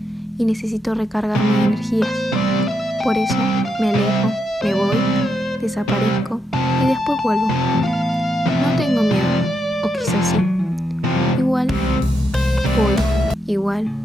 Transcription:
1.35 distorted electric guitar C3 G3 C4
2.02 lead electric guitar C5
2.33 distorted electric guitar C3 G3 C4, lead electric guitar D5
2.68 lead electric guitar E5
3.00 lead electric guitar G5
3.30 distorted electric guitar C3 G3 C4
3.65 lead electric guitar F5
3.94 distorted electric guitar C3 G3 C4
3.98 lead electric guitar E5
4.62 lead electric guitar D5
4.93 distorted electric guitar C3 G3 C4
5.27 lead electric guitar C5
5.88 distorted electric guitar C3 G3 C4
6.54 distorted electric guitar F2 C3 F3, lead electric guitar A5
7.19 lead electric guitar A5
7.50 distorted electric guitar F2 C3 F3
7.83 lead electric guitar F5
8.46 distorted electric guitar F2 C3 F3, lead electric guitar E5
8.81 lead electric guitar D5
9.11 distorted electric guitar F2 C3 F3
10.08 distorted electric guitar F2 C3 F3
11.04 distorted electric guitar F2 C3 F3
11.69 picked electric bass C2, distorted electric guitar C3 G3 C4, kick, open hi-hat
12.01 picked electric bass C2, open hi-hat
12.33 picked electric bass C2, lead electric guitar C5, open hi-hat
12.58 lead electric guitar C5
12.65 picked electric bass C2, distorted electric guitar C3 G3 C4, lead electric guitar D5, open hi-hat
12.97 picked electric bass C2, lead electric guitar E5, snare, open hi-hat
13.30 picked electric bass C2, lead electric guitar G5, open hi-hat

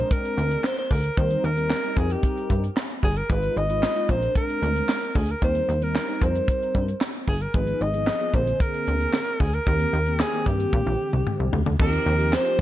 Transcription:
Already playing: analog polysynth G#3 C4 D4 A#4, alto saxophone C5
0.11 alto saxophone A#4, kick, closed hi-hat
0.25 closed hi-hat
0.37 analog synth bass D2, closed hi-hat
0.51 closed hi-hat
0.64 alto saxophone C5, snare, clap
0.77 alto saxophone C5, closed hi-hat
0.91 analog synth bass D2, alto saxophone A#4, kick, open hi-hat
1.04 closed hi-hat
1.17 analog synth bass D#2, analog polysynth G3 C4 D#4 A#4, alto saxophone C5, kick, closed hi-hat
1.30 closed hi-hat
1.44 analog synth bass D#2, alto saxophone A#4, closed hi-hat
1.56 analog polysynth G3 C4 D#4 A#4, closed hi-hat
1.70 snare, clap
1.83 analog polysynth G3 C4 D#4 A#4, closed hi-hat
1.97 analog synth bass F2, alto saxophone G#4, kick, closed hi-hat
2.10 alto saxophone G4, closed hi-hat
2.23 kick, closed hi-hat
2.37 closed hi-hat
2.50 analog synth bass G2, kick, closed hi-hat
2.64 closed hi-hat
2.77 snare, clap
2.90 closed hi-hat
3.03 analog synth bass G1, alto saxophone G#4, kick, open hi-hat
3.16 alto saxophone A#4, closed hi-hat
3.29 analog synth bass G#1, analog polysynth G#3 D#4 F4 B4, alto saxophone B4, kick, closed hi-hat
3.43 closed hi-hat
3.57 analog synth bass G#1, alto saxophone D#5, closed hi-hat
3.69 analog polysynth G#3 D#4 F4 B4, closed hi-hat
3.83 snare, clap
3.95 analog polysynth G#3 D#4 F4 B4, closed hi-hat
4.08 analog synth bass A#1, analog polysynth G#3 C4 D4 A#4, alto saxophone C5, kick, closed hi-hat
4.22 closed hi-hat
4.36 alto saxophone A#4, kick, closed hi-hat
4.49 closed hi-hat
4.62 analog synth bass D2, closed hi-hat
4.76 closed hi-hat
4.89 snare, clap
5.02 closed hi-hat
5.15 analog synth bass D2, alto saxophone G#4, kick, open hi-hat
5.29 alto saxophone A#4, closed hi-hat
5.41 analog synth bass D#2, analog polysynth G3 C4 D#4 A#4, alto saxophone C5, kick, closed hi-hat
5.55 closed hi-hat
5.69 analog synth bass D#2, closed hi-hat
5.81 analog polysynth G3 C4 D#4 A#4, alto saxophone A#4, closed hi-hat
5.95 snare, clap
6.08 analog polysynth G3 C4 D#4 A#4, closed hi-hat
6.22 analog synth bass F2, alto saxophone C5, kick, closed hi-hat
6.35 closed hi-hat
6.48 kick, closed hi-hat
6.62 closed hi-hat
6.75 analog synth bass G2, kick, closed hi-hat
6.88 closed hi-hat
7.01 snare, clap
7.14 closed hi-hat
7.27 analog synth bass G1, alto saxophone G#4, kick, open hi-hat
7.41 alto saxophone A#4, closed hi-hat
7.54 analog synth bass G#1, analog polysynth F3 B3 D#4 G#4, alto saxophone B4, kick, closed hi-hat
7.67 closed hi-hat
7.81 analog synth bass G#1, alto saxophone D#5, closed hi-hat
7.93 analog polysynth F3 B3 D#4 G#4, closed hi-hat
8.07 snare, clap
8.20 analog polysynth F3 B3 D#4 G#4, closed hi-hat
8.33 analog synth bass A#1, analog polysynth D3 A#3 C4 G#4, alto saxophone C5, kick, closed hi-hat
8.47 closed hi-hat
8.60 alto saxophone A#4, kick, closed hi-hat
8.74 closed hi-hat
8.87 analog synth bass D2, closed hi-hat
9.00 closed hi-hat
9.13 snare, clap
9.27 closed hi-hat
9.40 analog synth bass D2, alto saxophone G#4, kick, open hi-hat
9.53 alto saxophone A#4, closed hi-hat
9.66 analog synth bass D#2, analog polysynth D#3 A#3 C4 G4, alto saxophone A#4, kick, closed hi-hat
9.80 closed hi-hat
9.93 analog synth bass D#2, closed hi-hat
10.06 analog polysynth D#3 A#3 C4 G4, closed hi-hat
10.20 alto saxophone G#4, snare, clap
10.33 analog polysynth D#3 A#3 C4 G4, closed hi-hat
10.46 analog synth bass G2, alto saxophone G4, kick, closed hi-hat
10.60 closed hi-hat
10.72 analog synth bass A#2, analog polysynth D3 G#3 C4 G4, kick, high tom
10.86 analog synth bass A#1, high tom
11.13 analog synth bass C2, mid tom
11.27 mid tom
11.40 analog synth bass C2
11.53 analog synth bass D2, floor tom
11.66 analog synth bass D2, floor tom
11.79 analog synth bass D#2, analog polysynth F3 C4 D#4 F4, alto saxophone A#4, kick, crash
11.86 analog polysynth G4
11.93 closed hi-hat
12.06 analog synth bass D#2, closed hi-hat
12.19 closed hi-hat
12.33 alto saxophone C5, snare, clap
12.46 closed hi-hat

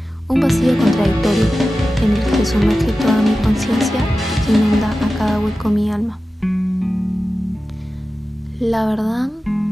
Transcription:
0.50 808-style bass B1, string section D4 F#4 A4 C#5, kick, ride
0.60 snare
0.69 ride
0.79 snare
0.86 snare, ride
1.05 kick, ride
1.15 808-style bass F#1
1.23 kalimba B4, open hi-hat
1.34 kalimba B4
1.41 808-style bass B1, kalimba A4, kick, ride
1.52 snare
1.60 string section D4 F#4 A4 C#5, kalimba A4, snare, ride
1.71 snare
1.78 808-style bass B1, snare, ride
1.97 string section D4 F#4 A4 C#5, kick, ride
2.15 ride
2.25 kalimba F#4, snare
2.33 kalimba F#4, snare, ride
2.52 ride
2.62 808-style bass F#1, kick
2.70 ride
2.81 kick
2.89 808-style bass F#1, string section D4 F#4 A4 C#5, ride
2.99 snare
3.07 snare, ride
3.17 snare
3.26 snare, ride
3.36 ride
3.44 808-style bass F#1, string section A3 C#4 E4 G#4, kick, ride
3.55 snare
3.62 ride
3.72 snare
3.80 snare, ride
4.00 kick, ride
4.09 808-style bass C#2
4.18 open hi-hat
4.37 808-style bass F#1, kick, ride
4.47 snare
4.54 string section A3 C#4 E4 G#4, snare, ride
4.64 snare
4.73 808-style bass F#1, snare, ride
4.83 snare
4.91 string section A3 C#4 E4 G#4, snare, ride
5.01 snare, ride
5.10 snare, ride
5.19 snare, ride
5.28 snare, ride
5.47 snare, ride
5.56 808-style bass C#2, kick
5.65 snare, ride
5.83 808-style bass C#2, string section A3 C#4 E4 G#4, kick, ride
6.01 808-style bass F#2, snare, ride
6.11 snare
6.20 808-style bass C#2, snare, ride
6.30 808-style bass C#2, ride

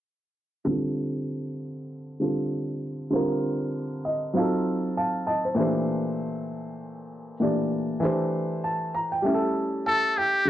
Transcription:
0.65 upright piano D3 G3 C4
0.69 upright piano F4 A4
2.20 upright piano D3 G3 C4 F4 A4
3.10 upright piano D3 G3 C4 F4
3.16 upright piano A#4
4.05 upright piano D#5
4.33 upright piano F#3 C4 D#4 F5
4.37 upright piano F4 A4
4.97 upright piano F5 A5
5.27 upright piano D#5 A5
5.45 upright piano C5
5.55 upright piano A#2 E3 A3 D4
5.59 upright piano G4 C5
7.40 upright piano A#2 E3 A3 D4 G4 D5
8.00 upright piano E3 A3 D4 G4
8.05 upright piano C5
8.64 upright piano A5
8.95 upright piano A#5
9.12 upright piano G5
9.22 upright piano G3 A3 C#4
9.26 upright piano E4 G4
9.34 upright piano A4
9.86 muted trumpet A4, upright piano A5
10.18 muted trumpet G4, upright piano G5
10.45 upright piano D3

